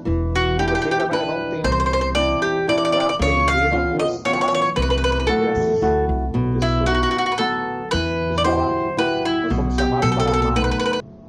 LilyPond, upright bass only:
\new Staff \with { instrumentName = "Upright bass" } { \clef bass \time 3/4 \key e \minor \tempo 4 = 114 e,,2 r4 | c,2 r4 | cis,2 r4 | c,4. e,8 d,8 c,8 |
b,,2 r4 | e,2 r4 | b,,4 b,,2 | }